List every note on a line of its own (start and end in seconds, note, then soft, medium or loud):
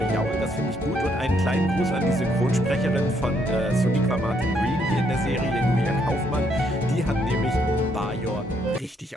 0.00 0.24 A1 medium
0.00 0.08 A3 soft
0.00 0.11 F#5 medium
0.09 0.19 C#3 medium
0.09 0.19 E3 medium
0.09 0.20 G3 medium
0.09 0.20 A3 medium
0.09 0.20 C#4 medium
0.09 0.20 E4 medium
0.09 0.20 G4 loud
0.09 0.20 A4 medium
0.09 0.23 E5 medium
0.25 0.46 C#5 medium
0.32 0.71 D2 medium
0.32 0.51 D3 medium
0.32 0.51 F#3 medium
0.32 0.51 A3 medium
0.32 0.51 C#4 medium
0.32 0.51 F#4 medium
0.32 0.52 A4 medium
0.57 0.67 D3 medium
0.57 0.67 F#3 medium
0.57 0.67 A3 medium
0.57 0.67 C#4 medium
0.57 0.68 F#4 medium
0.57 0.68 A4 medium
0.80 1.01 D2 medium
0.80 0.94 D3 medium
0.80 0.94 F#3 medium
0.80 0.94 A3 medium
0.80 0.94 C#4 medium
0.80 0.93 F#4 medium
0.80 0.99 A4 medium
0.94 1.04 A3 soft
0.94 1.04 C#4 soft
0.94 1.04 F#4 medium
0.94 1.08 G5 loud
1.04 1.25 E2 medium
1.04 1.15 D3 medium
1.04 1.15 F#3 medium
1.04 1.15 A3 medium
1.04 1.15 C#4 medium
1.04 1.16 F#4 medium
1.04 1.16 A4 loud
1.04 1.21 G#5 medium
1.20 1.33 A5 medium
1.28 1.67 F#2 medium
1.28 1.47 C#3 medium
1.28 1.47 E3 medium
1.28 1.47 F#3 medium
1.28 1.47 A#3 medium
1.28 1.47 C#4 medium
1.28 1.47 E4 medium
1.28 1.47 F#4 medium
1.28 1.47 A#4 medium
1.28 1.68 A#5 loud
1.53 1.63 C#3 medium
1.53 1.63 E3 medium
1.53 1.64 F#3 medium
1.53 1.63 A#3 medium
1.53 1.64 C#4 loud
1.53 1.64 E4 medium
1.53 1.64 F#4 loud
1.53 1.64 A#4 medium
1.68 1.81 G5 loud
1.76 2.15 C#2 medium
1.76 1.90 C#3 medium
1.76 1.90 E3 medium
1.76 1.95 F#3 medium
1.76 1.90 A#3 medium
1.76 1.89 C#4 medium
1.76 1.96 E4 medium
1.76 1.88 F#4 medium
1.76 1.96 A#4 medium
1.76 1.93 F#5 medium
1.89 2.00 A#3 soft
1.89 2.00 C#4 soft
1.89 2.00 F#4 medium
1.89 2.04 G5 loud
2.00 2.11 C#3 medium
2.00 2.11 E3 medium
2.00 2.12 F#3 medium
2.00 2.11 A#3 medium
2.00 2.11 C#4 medium
2.00 2.12 E4 medium
2.00 2.11 F#4 loud
2.00 2.12 A#4 medium
2.00 2.18 E5 medium
2.17 2.28 C#5 medium
2.24 2.63 B1 medium
2.24 2.42 B2 medium
2.24 2.43 F#3 medium
2.24 2.43 A3 medium
2.24 2.43 D4 medium
2.24 2.43 F#4 medium
2.24 2.44 B4 medium
2.24 2.39 D5 medium
2.41 2.53 F#4 medium
2.49 2.59 B2 medium
2.49 2.59 F#3 medium
2.49 2.59 A3 medium
2.49 2.60 D4 medium
2.49 2.60 F#4 medium
2.49 2.64 A4 medium
2.49 2.60 B4 loud
2.65 2.79 C#5 loud
2.73 3.11 F#1 medium
2.73 2.87 B2 medium
2.73 2.87 F#3 medium
2.73 2.87 A3 medium
2.73 2.87 D4 medium
2.73 2.85 F#4 medium
2.73 2.92 B4 medium
2.77 2.99 D5 medium
2.86 2.97 A3 soft
2.86 2.97 D4 soft
2.86 2.97 F#4 medium
2.98 3.08 B2 medium
2.98 3.08 F#3 medium
2.98 3.08 A3 medium
2.98 3.08 D4 medium
2.98 3.08 F#4 medium
2.98 3.08 B4 medium
3.21 3.59 F#1 medium
3.21 3.39 C#3 medium
3.21 3.39 E3 medium
3.21 3.39 F#3 medium
3.21 3.39 A3 medium
3.21 3.40 C#4 medium
3.21 3.39 E4 medium
3.21 3.40 F#4 medium
3.21 3.40 A4 medium
3.21 3.38 C#5 medium
3.36 3.48 D#5 medium
3.46 3.56 C#3 medium
3.46 3.56 E3 medium
3.46 3.56 F#3 medium
3.46 3.56 A3 medium
3.46 3.56 C#4 medium
3.46 3.56 E4 medium
3.46 3.56 F#4 loud
3.46 3.56 A4 medium
3.46 3.61 E5 medium
3.59 3.72 D5 medium
3.69 4.07 B1 medium
3.69 3.83 B2 medium
3.69 3.83 F#3 medium
3.69 3.83 A3 medium
3.69 3.83 D#4 medium
3.69 3.82 F#4 medium
3.69 3.88 B4 medium
3.69 3.86 D#5 medium
3.83 3.93 A3 soft
3.83 3.93 D#4 medium
3.83 3.93 F#4 medium
3.83 3.97 B4 medium
3.94 4.04 B2 medium
3.94 4.04 F#3 medium
3.94 4.04 A3 medium
3.94 4.04 D#4 medium
3.94 4.04 F#4 medium
3.94 4.08 A4 medium
3.94 4.04 B4 medium
4.08 4.20 C#5 medium
4.17 4.36 E2 medium
4.17 4.35 E3 medium
4.17 4.36 G3 medium
4.17 4.35 B3 medium
4.17 4.35 D4 medium
4.17 4.36 E4 medium
4.17 4.36 G4 medium
4.17 4.36 B4 medium
4.17 4.33 D5 medium
4.31 4.43 F#5 medium
4.41 4.62 D2 medium
4.41 4.52 E3 medium
4.41 4.52 G3 medium
4.41 4.52 B3 medium
4.41 4.52 D4 medium
4.41 4.52 E4 medium
4.41 4.52 G4 medium
4.41 4.52 B4 medium
4.41 4.55 B5 loud
4.55 4.68 G#5 loud
4.65 4.86 C#2 medium
4.65 4.79 E3 medium
4.65 4.83 G3 medium
4.65 4.79 B3 medium
4.65 4.79 D4 medium
4.65 4.84 E4 medium
4.65 4.78 G4 medium
4.65 4.83 B4 medium
4.65 4.82 A5 medium
4.79 4.89 B3 soft
4.79 4.90 D4 soft
4.79 4.89 G4 medium
4.79 4.91 B5 loud
4.89 5.10 B1 medium
4.89 5.00 E3 medium
4.89 4.99 G3 medium
4.89 5.00 B3 medium
4.89 5.00 D4 medium
4.89 4.99 E4 medium
4.89 5.00 G4 medium
4.89 5.00 B4 medium
4.89 4.99 A5 medium
4.98 5.07 G5 medium
5.05 5.16 F#5 medium
5.13 5.32 A1 medium
5.13 5.31 C#3 medium
5.13 5.31 E3 medium
5.13 5.31 G3 medium
5.13 5.32 A3 medium
5.13 5.32 C#4 medium
5.13 5.32 E4 medium
5.13 5.32 G4 medium
5.13 5.32 A4 medium
5.13 5.29 G5 medium
5.27 5.40 B4 medium
5.37 5.57 A1 medium
5.37 5.47 C#3 medium
5.37 5.48 E3 medium
5.37 5.47 G3 medium
5.37 5.48 A3 medium
5.37 5.48 C#4 medium
5.37 5.48 E4 medium
5.37 5.48 G4 loud
5.37 5.48 A4 medium
5.37 5.51 E5 medium
5.51 5.64 G5 loud
5.61 5.81 B1 medium
5.61 5.75 C#3 medium
5.61 5.75 E3 medium
5.61 5.80 G3 medium
5.61 5.75 A3 medium
5.61 5.75 C#4 medium
5.61 5.80 E4 medium
5.61 5.74 G4 medium
5.61 5.80 A4 medium
5.61 5.76 F#5 medium
5.75 5.84 A3 soft
5.75 5.85 C#4 medium
5.75 5.85 G4 medium
5.75 5.87 G5 medium
5.85 6.05 C#2 medium
5.85 5.95 C#3 medium
5.85 5.96 E3 medium
5.85 5.95 G3 medium
5.85 5.96 A3 medium
5.85 5.96 C#4 medium
5.85 5.95 E4 medium
5.85 5.96 G4 medium
5.85 5.96 A4 loud
5.85 6.01 G#5 medium
5.99 6.13 A5 loud
6.09 6.28 D2 medium
6.09 6.27 D3 medium
6.09 6.28 F#3 medium
6.09 6.28 A3 medium
6.09 6.28 C#4 medium
6.09 6.28 F#4 medium
6.09 6.28 A4 medium
6.09 6.24 F#5 medium
6.25 6.37 A4 medium
6.33 6.54 D2 medium
6.33 6.44 D3 medium
6.33 6.44 F#3 loud
6.33 6.44 A3 medium
6.33 6.44 C#4 loud
6.33 6.44 F#4 loud
6.33 6.44 A4 medium
6.33 6.48 C#5 medium
6.50 6.59 E5 loud
6.56 6.77 C#2 medium
6.56 6.71 D3 medium
6.56 6.71 F#3 medium
6.56 6.71 A3 medium
6.56 6.70 C#4 medium
6.56 6.69 F#4 medium
6.56 6.76 A4 medium
6.56 6.67 F#5 medium
6.70 6.80 A3 medium
6.70 6.80 C#4 medium
6.70 6.81 F#4 medium
6.80 7.01 B1 medium
6.80 6.91 D3 medium
6.80 6.91 F#3 loud
6.80 6.92 A3 medium
6.80 6.92 C#4 medium
6.80 6.92 F#4 medium
6.80 6.92 A4 loud
7.05 7.44 A1 medium
7.05 7.24 E3 medium
7.05 7.24 G3 medium
7.05 7.24 C4 medium
7.05 7.24 E4 medium
7.05 7.24 A4 medium
7.15 7.24 G5 medium
7.22 7.32 A5 medium
7.30 7.40 E3 medium
7.30 7.40 G3 medium
7.30 7.40 C4 medium
7.30 7.40 E4 medium
7.30 7.40 A4 medium
7.30 7.44 B5 loud
7.44 7.76 F#5 medium
7.54 7.92 D2 medium
7.54 7.67 D3 medium
7.54 7.67 A3 medium
7.54 7.67 C4 medium
7.54 7.67 F#4 medium
7.54 7.66 A4 medium
7.67 7.76 C4 soft
7.67 7.77 F#4 medium
7.67 7.77 A4 medium
7.77 7.88 D3 medium
7.77 7.88 A3 medium
7.77 7.88 C4 medium
7.77 7.88 F#4 medium
7.77 7.88 A4 loud
8.01 8.40 G1 medium
8.01 8.20 D3 medium
8.01 8.20 F#3 medium
8.01 8.20 B3 medium
8.01 8.20 D4 medium
8.01 8.20 G4 medium
8.26 8.36 D3 medium
8.26 8.36 F#3 medium
8.26 8.37 B3 medium
8.26 8.37 D4 medium
8.26 8.37 G4 medium
8.49 8.78 D2 medium
8.49 8.68 D3 medium
8.49 8.68 F#3 medium
8.49 8.68 B3 medium
8.49 8.68 D4 medium
8.49 8.69 G4 medium
8.64 8.77 C5 medium
8.74 8.78 D3 medium
8.74 8.78 F#3 medium
8.74 8.78 B3 medium
8.74 8.78 D4 medium
8.74 8.78 G4 medium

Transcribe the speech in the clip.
Jaul, das finde ich gut. Und einen kleinen Gruß an die Synchronsprecherin von äh, Soniqua Martin Green hier in der Serie, Julia Kaufmann. Die hat nämlich Bajor richtig